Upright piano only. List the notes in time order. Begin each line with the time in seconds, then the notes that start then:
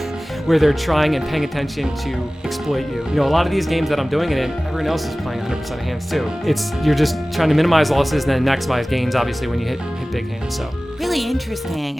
0.00 C4 F4 G#4
0.60 C4 F4 G#4
1.21 C4 F4 G#4
1.83 C4 F4 A#4
2.45 C4 F4 G#4
3.06 C4 F4 G#4
3.67 A#3 D#4 G4
4.28 A#3 D#4 G4
4.89 A#3 D#4 G4
5.50 A#3 D#4 G4
6.12 C4 F4 G#4
6.73 C4 F4 G#4
7.35 C4 F4 G#4
7.95 C4 F4 G#4
8.57 C4 F4 G#4
9.19 C4 F4 G#4
9.80 C4 F4 G#4
10.41 C4 F4 G#4
11.02 C#4 F4 A#4
11.64 C#4 F4 A#4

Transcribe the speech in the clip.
where they're trying and paying attention to exploit you. You know, a lot of these games that I'm doing it in, everyone else is playing 100% of hands too. It's you're just trying to minimize losses and then maximize gains. Obviously, when you hit hit big hands. So Really interesting.